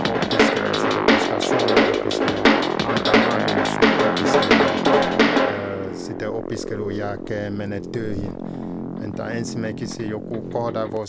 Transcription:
<<
  \new Staff \with { instrumentName = "Detuned saw bass" } { \clef bass \time 4/4 \key ees \mixolydian \tempo 4 = 175 f,,4. aes,,4. f,,4~ | f,,8 aes,,2~ aes,,8 f,,4 | f,,4. aes,,4. f,,4~ | f,,8 f,,8 f,,2~ f,,8 ees,,8 |
f,,1~ | f,,1~ | f,,1~ | f,,1 | }
  \new DrumStaff \with { instrumentName = "Drums" } \drummode { \time 4/4 <hh bd tamb>16 sn16 <hh bd tamb>16 <sn tamb>16 <hh sn tamb>16 tamb16 hh16 hh16 <hh tamb>16 sn16 <hh tamb>8 <hh hho sn tamb>8 <hh tamb>8 | <hh tamb>16 sn16 <hh tamb>16 <sn tamb>16 <hh sn tamb>16 <hh tamb>16 hh8 <hh tamb>16 sn16 <hh bd sn tamb>16 hh16 <hh sn tamb>8 <hh tamb>16 hh16 | <hh bd tamb>16 sn16 <hh bd tamb>16 <sn tamb>16 <hh sn tamb>16 tamb16 hh16 hh16 <hh tamb>16 sn16 <hh tamb>8 <hh hho sn tamb>8 <hh sn tamb>8 | <hh tamb>16 sn16 <hh hho sn tamb>16 tamb16 <hh sn tamb>16 <hho sn tamb>16 hh16 hh16 <hh sn tamb>16 <hh sn>16 <hh sn tamb>16 hh16 <hh sn tamb>8 <hh sn tamb>8 |
tamb8. tamb16 tamb16 tamb8. tamb8 tamb8 tamb8 tamb8 | tamb8 tamb16 tamb16 tamb16 tamb8. tamb8 tamb8 tamb8 tamb8 | tamb8 tamb16 tamb16 tamb16 tamb8. tamb8 tamb8 tamb8 tamb8 | tamb8 tamb16 tamb16 tamb16 tamb8. tamb8 tamb8 tamb8 tamb8 | }
>>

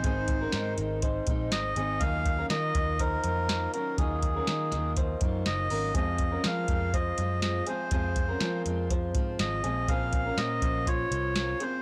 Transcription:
<<
  \new Staff \with { instrumentName = "Melodica" } { \time 4/4 \key f \phrygian \tempo 4 = 122 c''4. r4. ees''4 | f''4 ees''4 bes'4. bes'8 | aes'2 r4 ees''4 | ees''4 f''4 ees''4 ees''8 c''8~ |
c''4. r4. ees''4 | f''4 ees''4 des''4. c''8 | }
  \new Staff \with { instrumentName = "Clean electric guitar" } { \time 4/4 \key f \phrygian <c' aes'>8. <des' bes'>16 <ees' bes'>4 <ees' c''>4. <c' aes'>8 | <ees' aes'>8. <des' bes'>16 <ees' bes'>4 <ees' c''>4. <des' bes'>8 | <ees' aes'>8. <des' bes'>16 <ees' bes'>4 <ees' c''>4. <des' bes'>8 | <c' aes'>8. <des' bes'>16 <f' bes'>4 <f' c''>4. <c' aes'>8 |
<c' aes'>8. <des' bes'>16 <f' bes'>4 <f' c''>4. <c' aes'>8 | <c' aes'>8. <des' bes'>16 <des' bes'>4 <f' c'''>4. <c' aes'>8 | }
  \new Staff \with { instrumentName = "Steel-string acoustic guitar" } { \time 4/4 \key f \phrygian <aes, ees aes c' ees'>4 <ees aes c' ees'>8 <ees aes c' ees'>4 <ees aes c' ees'>8 <ees aes c' ees'>8 <ees aes c' ees'>8 | <ees ges bes f'>4 <ees ges bes f'>8 <ees ges bes f'>4 <ees ges bes f'>8 <ees ges bes f'>8 <ees ges bes f'>8 | <ees ges bes f'>4 <ees ges bes f'>8 <ees ges bes f'>4 <ees ges bes f'>8 <ees ges bes f'>8 <ees ges bes f'>8 | <f aes c' f'>4 <f aes c' f'>8 <f aes c' f'>4 <f aes c' f'>8 <f aes c' f'>8 <f aes c' f'>8 |
<f aes c' f'>4 <f aes c' f'>8 <f aes c' f'>4 <f aes c' f'>8 <f aes c' f'>8 <f aes c' f'>8 | <bes, f bes des' f' c''>4 <bes des' c''>8 <bes des' f' c''>4 <bes des' f' c''>8 <bes des' f' c''>8 <bes des' f' c''>8 | }
  \new Staff \with { instrumentName = "Picked electric bass" } { \clef bass \time 4/4 \key f \phrygian aes,,4 aes,8 aes,,4 bes,,8 aes,,8 aes,,8 | ees,4 ees8 ees,4 f,4 r8 | ees,4 ees8 ees,4 ges,8 ges,,8 aes,,8 | f,4 f8 f,4 ges,4 r8 |
f,4 f8 f,4 aes,8 aes,,8 bes,,8 | bes,,4 bes,8 bes,,4 c,4 r8 | }
  \new DrumStaff \with { instrumentName = "Drums" } \drummode { \time 4/4 <hh bd>8 <hh bd>8 <hh sn>8 hh8 <hh bd>8 <hh bd>8 <hh sn>8 hh8 | <hh bd>8 <hh bd>8 <hh sn>8 <hh bd>8 <hh bd>8 hh8 <hh sn>8 hh8 | <hh bd>8 <hh bd>8 <hh sn>8 <hh sn>8 <hh bd>8 <hh bd>8 <hh sn>8 hho8 | <hh bd>8 <hh bd>8 <hh sn>8 <hh bd>8 <hh bd>8 hh8 <hh sn>8 hh8 |
<hh bd>8 <hh bd>8 <hh sn>8 hh8 <hh bd>8 <hh bd>8 <hh sn>8 hh8 | <hh bd>8 <hh bd>8 <hh sn>8 <hh bd>8 <hh bd>8 hh8 <hh sn>8 hh8 | }
>>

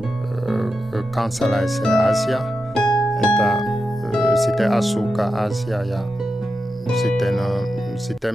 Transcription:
<<
  \new Staff \with { instrumentName = "Steel-string acoustic guitar" } { \time 6/8 \key e \major \tempo 4. = 44 r4. cis''8 e''4 | gis''8 gis''4 e''4 r8 | r4. b'4. | }
  \new Staff \with { instrumentName = "Nylon-string guitar" } { \time 6/8 \key e \major << { cis''8 cis''16 cis''16 cis''8 cis'8 cis''16 cis''16 cis''8 | gis'8 fis'16 gis'16 fis'8 gis'8 fis'16 gis'16 fis'8 | b'8 fis'16 b'16 fis'8 fis'8 fis'16 fis'16 fis'8 | } \\ { b,8 a8 b,8 b,8 a8 b,8 | b,8 gis8 b,8 b,8 gis8 b,8 | b,8 fis8 fis8 b,8 fis8 fis8 | } >> }
>>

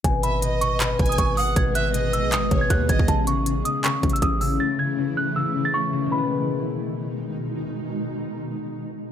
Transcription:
<<
  \new Staff \with { instrumentName = "Celesta" } { \time 4/4 \key gis \phrygian \tempo 4 = 158 gis''8 b''4 cis'''8 b''8. dis'''16 cis'''8 dis'''8 | gis'''8 fis'''4 e'''8 dis'''8. gis'''16 fis'''8 gis'''8 | a''8 cis'''4 dis'''8 cis'''8. e'''16 dis'''8 e'''8 | a'''8 gis'''4 fis'''8 e'''8. a'''16 cis'''4 |
b''2. r4 | r1 | }
  \new Staff \with { instrumentName = "Violin section" } { \time 4/4 \key gis \phrygian r8 e''8 dis''4. gis''4 fis''8 | r8 e''8 dis''4. cis''4 dis''8 | r1 | r1 |
r1 | r1 | }
  \new Staff \with { instrumentName = "Ambient pad" } { \clef bass \time 4/4 \key gis \phrygian <dis gis b gis'>1~ | <dis gis b gis'>1 | <cis e a e'>1~ | <cis e a e'>1 |
<b, dis gis dis'>1~ | <b, dis gis dis'>1 | }
  \new Staff \with { instrumentName = "Harp" } { \clef bass \time 4/4 \key gis \phrygian b,8 b,8 b,8 b,8 b,8 b,8 b8 b,8 | b,8 b,8 b,8 b,8 b,8 b,8 b8 b,8 | cis8 cis8 cis8 cis8 cis8 cis8 cis'8 cis8 | cis8 cis8 cis8 cis8 cis8 cis8 cis'8 cis8 |
<b, dis gis b>1~ | <b, dis gis b>1 | }
  \new Staff \with { instrumentName = "808-style bass" } { \clef bass \time 4/4 \key gis \phrygian gis,,2~ gis,,8 gis,,8 gis,,4 | gis,,4.~ gis,,16 b,,16. gis,,16. gis,,8 dis,8 gis,,16 dis,16 | a,,4. r4 a,,8 a,,4 | r1 |
r1 | r1 | }
  \new DrumStaff \with { instrumentName = "Drums" } \drummode { \time 4/4 <hh bd>8 hh8 hh8 hh8 \tuplet 3/2 { <hc hh>16 r16 r16 <hh bd>16 hh16 hh16 } <hh bd>8 hho8 | <hh bd>8 hh8 hh8 hh8 <hc hh>8 <hh bd>8 <hh bd>8 <hh bd>16 bd16 | <hh bd>8 hh8 hh8 hh8 \tuplet 3/2 { <hc hh>16 r16 r16 <hh bd>16 hh16 hh16 } <hh bd>8 hho8 | r4 r4 r4 r4 |
r4 r4 r4 r4 | r4 r4 r4 r4 | }
>>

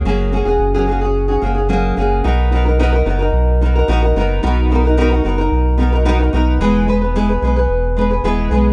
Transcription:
<<
  \new Staff \with { instrumentName = "Nylon-string guitar" } { \time 4/4 \key b \major \tempo 4 = 110 <fis ais cis' fis' gis'>8 <ais cis' fis' gis'>16 <cis' fis' gis'>8 <fis ais cis' fis' gis'>16 <ais cis' fis' gis'>16 <cis' fis' gis'>8 <cis' fis' gis'>16 <ais cis' fis' gis'>16 <cis' fis' gis'>16 <fis ais cis' fis' gis'>8 <ais cis' fis' gis'>8 | <b dis' fis' ais'>8 <b dis' fis' ais'>16 <dis' fis' ais'>16 <b dis' fis' ais'>16 <dis' fis' ais'>16 <b dis' fis' ais'>16 <dis' fis' ais'>8. <b dis' fis' ais'>16 <dis' fis' ais'>16 <b dis' fis' ais'>16 <dis' fis' ais'>16 <b dis' fis' ais'>8 | <b dis' fis' ais'>8 <b dis' fis' ais'>16 <dis' fis' ais'>16 <b dis' fis' ais'>16 <dis' fis' ais'>16 <b dis' fis' ais'>16 <dis' fis' ais'>8. <b dis' fis' ais'>16 <dis' fis' ais'>16 <b dis' fis' ais'>16 <dis' fis' ais'>16 <b dis' fis' ais'>8 | <e gis b gis' b'>8 <gis b gis' b'>16 <b gis' b'>16 <e gis b gis' b'>16 <b gis' b'>16 <gis b gis' b'>16 <b gis' b'>8. <gis b gis' b'>16 <b gis' b'>16 <e gis b gis' b'>8 <gis b gis' b'>8 | }
  \new Staff \with { instrumentName = "Sub bass" } { \clef bass \time 4/4 \key b \major fis,,8. e,,16 fis,,4. fis,,4 fis,,8 | b,,4. fis,,8 b,,4 ais,,8 fis,,8 | b,,4. fis,,8 b,,4. b,,8 | e,,4. b,,8 e,,4 dis,,8 b,,8 | }
>>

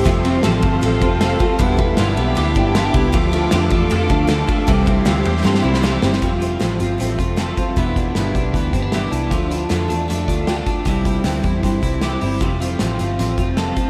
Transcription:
<<
  \new Staff \with { instrumentName = "String machine" } { \time 4/4 \key f \lydian \tempo 4 = 155 << { c'''1 | d'''1~ | d'''1 | c'''1 |
r1 | r1 | r1 | r1 |
r1 | } \\ { <a' f''>1 | <g' e''>1 | <a' f''>1 | <g' e''>1 |
r1 | r1 | r1 | r1 |
r1 | } >> }
  \new Staff \with { instrumentName = "Clean electric guitar" } { \time 4/4 \key f \lydian f8 c'8 a'8 c'8 a'8 f'8 a'8 c'8 | b8 b8 f'16 g'16 b8 g'8 d'8 f'16 g'16 b8 | f8 a8 g'16 a'16 a8 a'8 d'8 a'8 a8 | g8 c'8 f'16 g'16 c'8 f'16 g'16 e'8 f'16 g'16 c'8 |
f8 f'8 c'8 f'8 c'8 f'8 a'8 f'8 | b8 d'8 b8 d'8 b8 c'16 d'16 g'8 d'8 | f8 d'8 a8 d'8 a8 d'8 g'16 a'16 d'8 | g8 e'8 c'8 e'8 c'8 e'8 g'8 e'8 |
f8 f'8 c'8 f'8 c'8 f'8 a'8 f'8 | }
  \new Staff \with { instrumentName = "Steel-string acoustic guitar" } { \time 4/4 \key f \lydian <f, c f a c' f'>8 <f a c' f'>8 <f, c f a c' f'>8 <f a c' f'>8 <f a c' f'>8 <f a c' f'>8 <f, c f a c' f'>8 <f a c' f'>8 | <e, b, e g d' e'>8 <e g d' e'>8 <e, b, e g d' e'>8 <e g d' e'>8 <e g d' e'>8 <e g d' e'>8 <e, b, e g d' e'>8 <e g d' e'>8 | <d a d' f'>8 <a d' f'>8 <d a d' f'>8 <a d' f'>8 <d a d' f'>8 <a d' f'>8 <d a d' f'>8 <a d' f'>8 | <c e g c' e'>8 <g c' e'>8 <c e g c' e'>8 <g c' e'>8 <e g c' e'>8 <g c' e'>8 <c e g c' e'>8 <g c' e'>8 |
<f, c f a c' f'>8 <f a c' f'>8 <f, c f a c' f'>8 <f a c' f'>8 <f a c' f'>8 <f a c' f'>8 <f, c f a c' f'>8 <f a c' f'>8 | <e, b, e g d' e'>8 <e g d' e'>8 <e, b, e g d' e'>8 <e g d' e'>8 <e g d' e'>8 <e g d' e'>8 <e, b, e g d' e'>8 <e g d' e'>8 | <d a d' f'>8 <a d' f'>8 <d a d' f'>8 <a d' f'>8 <d a d' f'>8 <a d' f'>8 <d a d' f'>8 <a d' f'>8 | <c e g c' e'>8 <g c' e'>8 <c e g c' e'>8 <g c' e'>8 <e g c' e'>8 <g c' e'>8 <c e g c' e'>8 <g c' e'>8 |
<f, c f a c' f'>8 <f a c' f'>8 <f, c f a c' f'>8 <f a c' f'>8 <f a c' f'>8 <f a c' f'>8 <f, c f a c' f'>8 <f a c' f'>8 | }
  \new Staff \with { instrumentName = "Picked electric bass" } { \clef bass \time 4/4 \key f \lydian f,,4 a,,8 g,,8 a,,8 f,,4 r8 | e,,4 g,,8 b,,8 d,8 g,,4 c,8 | d,4 f,8 e,8 f,8 d,4 r8 | c,4 d,8 e,8 g,8 c,4 g,,8 |
f,,4 a,,8 g,,8 a,,8 f,,4 r8 | e,,4 g,,8 b,,8 d,8 g,,4 c,8 | d,4 f,8 e,8 f,8 d,4 r8 | c,4 d,8 e,8 g,8 c,4 g,,8 |
f,,4 a,,8 g,,8 a,,8 f,,4 r8 | }
  \new DrumStaff \with { instrumentName = "Drums" } \drummode { \time 4/4 <hhp bd cymr>8 cymr8 <cymr sn>8 <bd cymr>8 cymr8 <bd cymr>8 <cymr sn>8 <bd cymr>8 | <bd cymr>8 <bd cymr>8 <cymr sn>8 cymr8 cymr8 <bd cymr>8 <cymr sn>8 <bd cymr>8 | <bd cymr>8 cymr8 <cymr sn>8 <bd cymr>8 cymr8 <bd cymr>8 <cymr sn>8 <bd cymr>8 | <bd cymr>8 <bd cymr>8 <cymr sn>8 cymr8 sn16 sn8 sn16 sn8 sn16 sn16 |
<hh bd>8 hh8 <hh sn>8 hh8 hh8 <hh bd>8 <hh sn>8 <hh bd>8 | <hh bd>8 <hh bd>8 <hh sn>8 <hh bd>8 <hh bd>8 <hh bd>8 <hh sn>8 hh8 | <hh bd>8 hh8 <hh sn>8 hh8 hh8 <hh bd>8 <hh sn>8 <hh bd>8 | <hh bd>8 <hh bd>8 <hh sn>8 <hh bd>8 <hh bd>8 <hh bd>8 <hh sn>8 hho8 |
<hh bd>8 hh8 <hh sn>8 hh8 hh8 <hh bd>8 <hh sn>8 <hh bd>8 | }
>>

